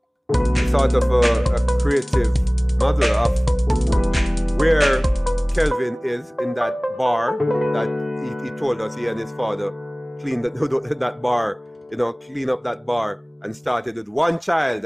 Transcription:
0.29 D3 A3
0.34 B1 B3 F#4 B4, kick, closed hi-hat
0.40 B4
0.45 closed hi-hat
0.57 B1, kick, clap, closed hi-hat
0.68 closed hi-hat
0.79 closed hi-hat
0.90 closed hi-hat
1.01 C5, closed hi-hat
1.23 D5, clap, closed hi-hat
1.35 closed hi-hat
1.46 B1 C5, kick, closed hi-hat
1.57 closed hi-hat
1.68 B4, closed hi-hat
1.80 closed hi-hat
1.91 closed hi-hat
1.96 closed hi-hat
2.02 closed hi-hat
2.08 closed hi-hat
2.13 B1 B4, kick, closed hi-hat
2.24 closed hi-hat
2.36 B1, kick, closed hi-hat
2.47 closed hi-hat
2.58 closed hi-hat
2.69 closed hi-hat
2.80 C5, closed hi-hat
3.02 D5, clap, closed hi-hat
3.14 closed hi-hat
3.25 B1 C5, kick, closed hi-hat
3.36 closed hi-hat
3.47 B1 B4, kick, closed hi-hat
3.59 closed hi-hat
3.67 B1 D3 A3 B3 F#4 A4, kick, closed hi-hat
3.72 B4, closed hi-hat
3.81 closed hi-hat
3.87 E3 G3, closed hi-hat
3.92 E1 B3 G4 B4, kick, closed hi-hat
3.98 B4
4.04 closed hi-hat
4.15 E1, kick, clap, closed hi-hat
4.26 closed hi-hat
4.37 closed hi-hat
4.48 closed hi-hat
4.60 G1 C5, closed hi-hat
4.82 E1 D5, clap, closed hi-hat
4.93 closed hi-hat
5.04 E1 C5, kick, closed hi-hat
5.16 closed hi-hat
5.26 B4, closed hi-hat
5.38 closed hi-hat
5.49 closed hi-hat
5.55 closed hi-hat
5.60 closed hi-hat
5.66 closed hi-hat
5.71 B4
6.38 C5
6.61 D5
6.83 C5
7.06 B4
7.28 A4
7.40 D3
7.47 A3 B4
7.54 F#4
7.61 B4

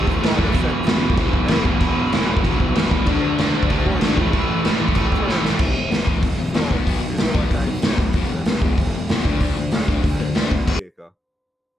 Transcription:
Already playing: A2 E3 A3
0.07 E1, kick
0.21 A1 A2 E3 A3, snare, crash
0.38 F#1 A2 E3 A3, kick
0.54 E1 E2 B2 E3, kick, crash
0.72 E1
0.87 E1 E2 B2 E3, snare, crash
1.03 E1 E2 B2 E3
1.10 kick
1.17 E1 E2 B2 E3, kick, crash
1.33 B1, kick
1.48 E1 E2 B2 E3, snare, crash
1.64 E1 E2 B2 E3, kick
1.79 E1 E2 B2 E3, kick, crash
1.98 E1
2.12 E1 E2 B2 E3, snare, crash
2.28 E1 E2 B2 E3
2.37 kick
2.43 E1 E2 B2 E3, kick, crash
2.60 B1, kick
2.75 E1 E2 B2 E3, snare, crash
2.91 E1 E2 B2 E3, kick
3.04 D2 D3 A3 D4, kick, crash
3.23 D2
3.38 D2 D3 A3 D4, snare, crash
3.53 D2 D3 A3 D4
3.63 kick
3.70 D2 D3 A3 D4, kick, crash
3.86 A1, kick
4.01 G#1 D3 A3 D4, snare, crash
4.17 A1 A2 E3 A3, kick
4.33 A1 A2 E3 A3, kick, crash
4.49 A1
4.65 A1 A2 E3 A3, snare, crash
4.80 A1 A2 E3 A3
4.88 kick
4.95 A1 A2 E3 A3, kick, crash
5.12 E1, kick
5.27 A1 A2 E3 A3, snare
5.43 A1 A2 E3 A3, snare
5.59 E1 E2 B2 E3, kick, crash
5.75 E1 E2 B2
5.91 E1 E2 B2, snare, open hi-hat
6.04 C#2 E2 B2 E3, kick
6.22 E1 E2 B2, kick, open hi-hat
6.38 E1 E2 B2
6.54 E1 E2 B2 E3, snare, open hi-hat
6.70 B1 B2 F#3 B3, kick
6.86 B1 B2 F#3 B3, kick, open hi-hat
7.02 B1 B2 F#3
7.17 B1 B2 F#3, snare, open hi-hat
7.34 A1 B2 F#3 B3, kick
7.51 B1 B2 F#3, kick, open hi-hat
7.66 B1 B2 F#3
7.82 B1 B2 F#3 B3, snare, open hi-hat
7.98 A2 B2 F#3, kick
8.13 E1 E2 B2 E3, kick, open hi-hat
8.31 E1 E2 B2
8.45 E1 E2 B2, snare, open hi-hat
8.62 C#2 E2 B2 E3, kick
8.78 E1 E2 B2, kick, open hi-hat
8.94 E1 E2 B2
9.09 E1 E2 B2 E3, snare, open hi-hat
9.25 D2 D3 A3 D4, kick
9.40 D2 D3 A3 D4, kick, open hi-hat
9.57 D2 D3 A3
9.72 D2 D3 A3, snare, open hi-hat
9.88 B1 D3 A3 D4, kick
10.04 D2 D3 A3, kick, open hi-hat
10.19 D2 D3 A3
10.35 D2 D3 A3 D4, snare, open hi-hat
10.49 B2 D3 A3, kick
10.67 E1 E2 B2 E3, kick, crash

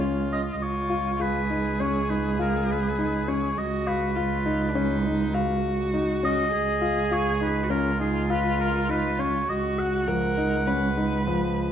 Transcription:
Already playing: C#2 F4 C#5
0.00 C#4
0.32 D#5
0.53 D#5
0.59 C#2 F4 C#5
0.90 F4
1.19 F4 G#4 B4
1.50 D#4
1.80 C#4 C#5
2.10 D#4 B4
2.39 F4 A#4
2.70 B4
2.99 D#4
3.28 C#4 C#5
3.57 C#2 F#4 D#5
3.87 B4 F5
4.15 F4
4.46 D#4
4.69 D4
4.75 C#4 D#4
5.05 D#4
5.33 F#4 F5
5.94 D#4
6.23 C#4 D#5
6.52 C#2 G#4
6.81 F4
7.11 F4 C#5
7.41 D#4 B4
7.63 F#4
7.69 C#4 F4 A#4
8.00 D#4 G#4
8.30 F4 B4
8.61 A#4
8.89 D#4 B4
9.19 C#4 C#5
9.46 C#2 F#4 D#5
9.78 F#4 F#5
10.08 F3 A#4
10.38 D#4
10.67 C#4 B4
10.97 D#4
11.27 F3

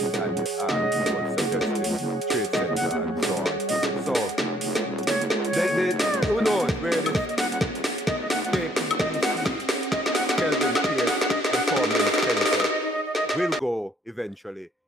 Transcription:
Already playing: G#4 C#5 F#5, riser
0.00 D#1
0.14 snare, closed hi-hat
0.37 closed hi-hat
0.46 open hi-hat
0.60 closed hi-hat
0.69 F1 D#5, snare
0.92 open hi-hat
1.06 C#2, snare, closed hi-hat
1.15 D#1
1.38 F#1, snare, open hi-hat
1.52 closed hi-hat
1.61 C#2, snare
1.75 closed hi-hat
1.84 open hi-hat
1.98 F#1, open hi-hat
2.21 closed hi-hat
2.30 snare, open hi-hat
2.45 closed hi-hat
2.53 D#1 D#5, snare
2.68 F#1 D#5
2.76 F#5, open hi-hat
2.91 D#2 F#5, closed hi-hat
3.23 D#1, snare, open hi-hat
3.37 closed hi-hat
3.46 snare
3.60 closed hi-hat
3.69 D#1 D#5, open hi-hat
3.83 snare, closed hi-hat
4.06 closed hi-hat
4.15 snare, open hi-hat
4.29 closed hi-hat
4.38 F1, snare
4.61 open hi-hat
4.75 C#2, snare, closed hi-hat
4.84 D#1
4.98 closed hi-hat
5.07 F#1 C#5, snare, open hi-hat
5.21 closed hi-hat
5.30 C#2, snare
5.45 C#5, closed hi-hat
5.53 open hi-hat
5.68 F#1, open hi-hat
5.91 F1, closed hi-hat
5.99 D#1 D#5, snare, open hi-hat
6.14 closed hi-hat
6.22 D#1 D#5, kick, snare
6.37 F#1 D#5
6.46 F#5, snare, open hi-hat
6.60 D#2 F#5, closed hi-hat
6.69 kick, snare
6.92 D#1, snare, open hi-hat
7.06 closed hi-hat, high woodblock
7.15 D#5, kick, snare
7.29 D#5, closed hi-hat
7.38 D#1 F#5, snare, open hi-hat
7.52 F#5, closed hi-hat
7.61 kick, snare
7.75 closed hi-hat
7.84 snare, open hi-hat
7.98 closed hi-hat
8.07 F1 D#5, kick, snare
8.21 D#5
8.30 F#5, snare, open hi-hat
8.44 C#2 F#5, closed hi-hat
8.53 D#1, kick, snare
8.76 F#1, snare, open hi-hat
8.91 closed hi-hat, high woodblock
8.99 C#2 D#5, kick, snare
9.14 D#5, closed hi-hat
9.23 F#5, snare, open hi-hat
9.37 F#1 F#5, open hi-hat
9.46 kick, snare
9.60 closed hi-hat
9.69 snare, open hi-hat
9.83 closed hi-hat
9.92 D#1 D#5, kick, snare
10.06 F#1 D#5, snare
10.15 F#5, snare, open hi-hat
10.29 D#2 F#5, snare, closed hi-hat
10.38 D#5, kick, snare
10.52 D#5, snare
10.61 D#1 F#5, snare, open hi-hat
10.75 F#5, snare, closed hi-hat, high woodblock
10.84 D#5, kick, snare
10.98 D#5, snare, closed hi-hat
11.07 D#1 F#5, snare, open hi-hat
11.21 F#5, snare, closed hi-hat
11.30 D#5, kick, snare
11.45 D#5, snare, closed hi-hat
11.53 F#5, snare, open hi-hat
11.68 F#5, snare, closed hi-hat
11.76 F1 D#5, kick, snare
11.84 snare
11.91 D#5, snare, closed hi-hat
11.95 snare
12.00 D#5, snare, open hi-hat
12.07 snare
12.14 C#2 D#5, snare, closed hi-hat
12.18 snare
12.23 D#1 D#5, kick, snare
12.30 snare
12.37 D#5, snare, closed hi-hat
12.41 snare
12.46 F#1 D#5, snare, open hi-hat
12.53 snare
12.60 D#5, kick, snare, closed hi-hat, high woodblock
12.64 snare
12.69 D#5
12.83 D#5
12.92 D#5
13.06 D#5
13.15 D#5, snare
13.29 D#5, snare
13.38 D#5
13.52 D#5, snare

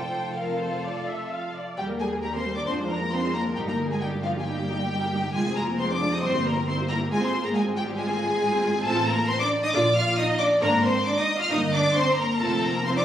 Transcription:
Already playing: F1 F2 F4 A4 C5 G5
0.35 F4 A4 A#4 F5
0.59 C5
0.83 D5
1.07 E5
1.31 F5
1.55 D5
1.77 D#2 G3 G4 G5
1.89 A#3 A#4
2.00 G3 G#3 G4 G#4 G#5
2.12 A#3 A#4
2.22 G3 A#3 G4 A#4 A#5
2.33 A#3 C4 A#4 C5 C6
2.44 G3 G4
2.55 A#3 D4 A#4 D5 D6
2.66 F2 F3 C4 D4 C5 C6
2.78 G#3 F4
2.89 F3 A#3 D4 A#4 A#5
3.00 G#3 F4
3.11 F3 C4 D4 C5 C6
3.23 G#3 F4
3.33 F3 A#3 D4 A#4 A#5
3.45 G#3 F4
3.55 G1 G3 D#4 G4 G5
3.67 A#3 G4 A#4 A#5
3.79 G3 D#4
3.89 G#3 A#3 G4 G#4
3.93 G#5
4.00 G3 D#4 G4 G5
4.12 A#3 G4
4.23 F3 G3 D#4 F4 F5
4.35 A#3 G4 G#5
4.45 G3 D#4 G4 G5
4.57 A#3 G4
4.69 G3 D#4
4.80 A#3 G4
4.91 G3 D#4
5.03 A#3 G4
5.14 G3 D#4
5.24 A#3 G4
5.34 F1 G#3 F4 G#4 G#5
5.46 C4 G#4
5.56 G#3 A#3 F4 A#4 A#5
5.68 C4 G#4
5.79 G#3 C4 F4 C5 C6
5.89 C4 D4 G#4 D5 D6
6.00 G#3 F4
6.11 C4 D#4 G#4 D#5 D#6
6.22 G1 G3 C4 E4 C5 C6
6.33 A#3 G4
6.44 G3 A#3 E4 A#4 A#5
6.55 A#3 G4
6.67 G3 C4 E4 C5 C6
6.79 A#3 G4
6.88 G3 A#3 E4 A#4 A#5
6.99 A#3 G4
7.10 G#1 G#3 F4 G#4 G#5
7.21 C4 G#4 C5 C6
7.32 G#3 F4
7.42 A#3 C4 G#4 A#4 A#5
7.53 G#3 F4 G#4 G#5
7.64 C4 G#4
7.75 G3 G#3 F4 G4 G5
7.87 C4 G#4
7.96 G#3 F4 G#4 G#5
8.08 C4 G#4
8.19 G#3 F4
8.30 C4 G#4
8.40 G#3 F4
8.51 C4 G#4
8.63 G#3 F4
8.74 C4 G#4
8.85 A1 A3 C4 F4 A4 A5
9.07 A#3 A#4 A#5
9.29 C4 C5 C6
9.40 D4 D5 D6
9.63 D#4 D#5 D#6
9.73 A#1 A#3 D4 F4 D5 D6
9.95 F4 F5 F6
10.17 D#4 D#5 D#6
10.39 D4 D5 D6
10.61 G#1 A#3 D4 A#4 A#5
10.84 C4 C5 C6
11.05 D4 D5 D6
11.17 D#4 D#5 D#6
11.39 F4 F5 F6
11.50 G1 A#3 D#4 D#5 D#6
11.73 D4 D5 D6
11.95 C4 C5 C6
12.18 A#3 A#4 A#5
12.40 F1 A3 C4 F4 A4 A5
12.63 A#3 A#4 A#5
12.85 C4 F4 C5 C6
12.97 D4 D5 D6

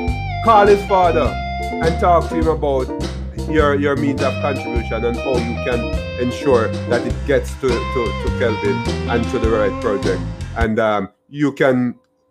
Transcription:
Already playing: G5
0.08 G1, kick, closed hi-hat
0.32 F5
0.44 F4 A4, closed hi-hat
0.51 B3 F4 F5
0.56 A4
0.65 B1, snare, closed hi-hat
0.70 G5
0.89 F5
1.01 G1 F4 A4, closed hi-hat
1.09 B3 F4 G4 D#5
1.24 C2 F5, kick, closed hi-hat
1.60 F4 A4, closed hi-hat
1.71 B3 F4 A4
1.82 D2, snare, closed hi-hat
2.19 F4 G4, snare, closed hi-hat
2.31 B3 F4 B4
2.42 C2, kick, closed hi-hat
2.77 E4 A#4, closed hi-hat
2.88 D4 E4 A#4
2.99 C2, snare, closed hi-hat
3.37 C2 E4 A#4, closed hi-hat
3.48 D4 E4 A#4
3.59 G2, kick, closed hi-hat
3.95 A#2 E4 A#4, closed hi-hat
4.06 D4 E4 A4
4.16 G2 D#5, snare, closed hi-hat
4.41 D#5
4.55 E4 A#4, closed hi-hat
4.59 G5
4.66 D4 E4 A#4
4.76 C2, kick, closed hi-hat
5.14 E4 A#4, closed hi-hat
5.18 D#5
5.24 D4 E4 A#4
5.34 E2, snare, closed hi-hat
5.38 G5
5.57 D#5
5.71 C2 E4 A#4, closed hi-hat
5.77 D#5
5.81 D4 E4 A#4
5.93 F2, kick, closed hi-hat
5.97 C5
6.29 E4 G4, closed hi-hat
6.41 D4 E4 A#4
6.51 G2, snare
6.72 snare
6.87 E4 A#4
6.92 snare
6.98 D4 E4 G4
7.09 C2, kick, ride
7.48 ride
7.68 C2 C5, snare, ride
8.06 C2, ride
8.23 A#4
8.27 G2, kick, ride
8.49 A#4
8.65 A#2 A#4, ride
8.85 E2 G4, snare, ride
9.07 C4
9.23 snare, ride
9.44 F1, kick, ride
9.81 ride
10.02 A1, snare, ride
10.40 F1, ride
10.61 A#1, kick, ride

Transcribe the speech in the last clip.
Call his father and talk to him about your, your means of contribution and how you can ensure that it gets to, to, to Kelvin and to the right project. And um, you can